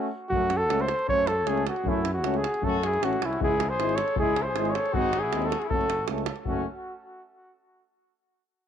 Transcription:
Already playing: C#4 F#4
0.29 F#2 A3 C#4 F#4, davul low
0.50 davul high
0.57 A4
0.69 C#2 A3 C#4, davul high
0.80 C5, davul high
0.88 davul high
0.99 davul high
1.08 F#2 A3 C#4 C#5, davul low
1.27 A4, davul high
1.46 C#2 A3 C#4 G#4, davul high
1.57 davul high
1.67 F#4, davul high
1.76 davul high
1.84 F#2 A3 C#4, davul low
1.89 E4
2.05 davul high
2.13 F#4
2.24 C#2 A3 C#4, davul high
2.34 G#4, davul high
2.44 davul high
2.54 davul high
2.62 F#2 A3 C#4 A4, davul low
2.66 F#4
2.74 davul high
2.83 E4 G#4, davul high
2.94 davul high
3.00 A1 A3 C#4 F#4, davul high
3.13 davul high
3.20 C2, davul high
3.24 C#4 E4
3.33 davul high
3.40 C#2 G#3 E4 G#4, davul low
3.60 davul high
3.69 G#4 C5
3.79 G#1 G#3 E4, davul high
3.89 davul high
3.95 A4 C#5, davul high
4.08 davul high
4.16 C#2 G#3 E4 G#4, davul low
4.21 E4
4.36 davul high
4.42 G#4 C5
4.54 G#1 G#3 E4, davul high
4.65 davul high
4.70 A4 C#5
4.75 davul high
4.86 davul high
4.93 G#1 G#3 C4 F#4, davul low
4.98 D#4
5.13 davul high
5.19 E4 G#4
5.32 D#2 G#3 C4, davul high
5.42 A4, davul high
5.48 F#4
5.52 davul high
5.59 G#4, davul high
5.64 E4
5.69 F#1 A3 C#4 A4, davul low
5.73 F#4
5.81 davul high
5.90 davul high
6.08 C#2 A3 C#4, davul high
6.18 davul high
6.26 davul high
6.36 davul high
6.45 F#1 A3 C#4 F#4, davul low

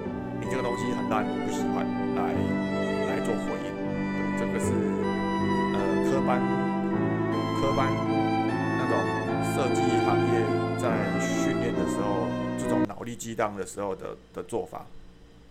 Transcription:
0.05 B1 B2 D4 G4
0.43 G3 D4 F#4 B4 B5
0.81 B1 B2 G4
1.20 G3 D4 A4 B4 F#5
1.58 B1 B2 G4 G5
1.97 G3 D4 B4
2.34 G1 G2 B4 E5
2.72 G3 D4 A4 B4
3.09 G1 G2 G4
3.47 G3 D4 B4 D5
3.85 G1 G2 B4 D5
4.24 G3 D4
4.62 G1 G2 E4 A4
5.02 G3 E4 G4 B4 B5
5.39 G1 G2 F#4
5.78 G3 E4 B4 A5
6.16 G1 G2 G4 B5
6.55 G3 E4 B4
6.93 A1 A2 F#4
7.32 C4 E4 A4 C6
7.70 A1 A2 E4
8.09 C4 E4 A4 G5
8.49 A1 A2 F#4 A5
8.88 C4 E4 A4
9.28 A1 A2 F4 G5
9.67 C4 E4 F4 A4
10.07 A1 A2 F4
10.47 C4 F4 A4 F5
10.89 A#1 A#2 C#4 G4 E5
11.33 C#4 E4 G4
11.75 B1 B2 D#4 C5
12.20 B3 D#4 F#4
12.64 B1 B2 D#4 B4

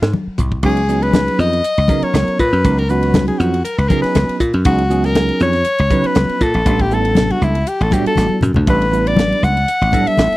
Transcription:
Already playing: F4
0.02 G#2, snare
0.13 high tom, high conga
0.27 muted slap bass stroke
0.38 C2, hi-hat pedal, mid tom, muted conga
0.52 kick
0.63 C#2 F#3 B3 C#4 D#4 G#4, kick, crash
0.77 ride
0.88 F#3 B3 C#4 D#4 G#4, hi-hat pedal, muted conga
1.02 B4, ride
1.14 snare, hi-hat pedal, ride, high conga
1.28 ride
1.39 F2 D#5, hi-hat pedal
1.53 ride
1.63 hi-hat pedal, ride, muted conga
1.78 C#2, ride
1.88 C#3 F#3 B3 C#4 D#4 A#4, kick, hi-hat pedal, high conga
2.02 C#5, muted slap bass stroke, ride
2.14 C#2, snare, hi-hat pedal, ride, high conga
2.28 muted slap bass stroke, ride
2.38 A#2 B4, kick, hi-hat pedal, muted conga
2.53 F#2, ride
2.63 C#2 F#3 B3 C#4 D#4 A#4, kick, hi-hat pedal, ride, muted conga
2.78 A#4, ride
2.89 F#3 B3 C#4 D#4 F#4 B4, hi-hat pedal, muted conga
3.03 ride
3.14 snare, hi-hat pedal, ride, high conga, low conga
3.28 G#4, ride
3.39 F2 F#4, hi-hat pedal
3.54 ride
3.64 A#4, hi-hat pedal, ride, muted conga
3.78 C#2 B4, ride
3.88 C#3 F#3 B3 C#4 D#4 G#4 A#4, kick, hi-hat pedal, high conga
4.02 B4, muted slap bass stroke, snare, ride
4.15 C#2, snare, hi-hat pedal, ride, high conga
4.29 ride
4.40 A#2, kick, hi-hat pedal, muted conga
4.53 F#2, ride
4.65 C#2 F#3 B3 C#4 D#4 F#4 G#4, kick, hi-hat pedal, ride
4.78 ride
4.90 F#3 B3 C#4 D#4 G#4, hi-hat pedal, muted conga
5.04 A#4, snare, ride
5.15 snare, hi-hat pedal, ride, high conga
5.29 ride
5.40 F2 C#5, hi-hat pedal
5.53 snare, ride
5.64 hi-hat pedal, ride, muted conga
5.78 C#2, ride
5.90 C#3 F#3 B3 C#4 D#4 B4, kick, hi-hat pedal, high conga
6.04 B4, muted slap bass stroke, ride
6.15 C#2, snare, hi-hat pedal, ride, high conga
6.29 muted slap bass stroke, ride
6.40 A#2 A4, kick, snare, hi-hat pedal, muted conga
6.54 A#1, ride
6.66 A1 G3 B3 D4 E4 A4, kick, hi-hat pedal, ride
6.79 G4, kick, ride
6.91 G3 B3 D4 E4 A4, hi-hat pedal, muted conga
7.05 ride
7.15 snare, hi-hat pedal, ride, high conga, low conga
7.30 F#4, ride
7.41 C#2 E4, hi-hat pedal
7.55 ride
7.66 G4, hi-hat pedal, ride, muted conga
7.81 A1 A4, ride
7.91 A2 G3 B3 D4 E4 F#4 G4, kick, hi-hat pedal, high conga
8.06 A4, muted slap bass stroke, ride
8.16 A1, snare, hi-hat pedal, high conga
8.29 high conga
8.41 F#2, hi-hat pedal, mid tom, low conga
8.54 D2, floor tom, low conga
8.66 A1 G3 B3 D4 E4 A4 B4, kick, hi-hat pedal, ride, muted conga
8.82 ride
8.92 G3 B3 D4 E4 B4, hi-hat pedal, muted conga
9.07 D5, ride
9.17 snare, hi-hat pedal, ride, high conga
9.32 ride
9.43 C#2 F#5, hi-hat pedal
9.57 ride
9.67 hi-hat pedal, ride, muted conga
9.81 A1, ride
9.92 A2 G3 B3 D4 E4 A4, kick, hi-hat pedal, high conga
10.07 E5, muted slap bass stroke, ride
10.17 A1, snare, hi-hat pedal, ride, high conga
10.32 muted slap bass stroke, ride

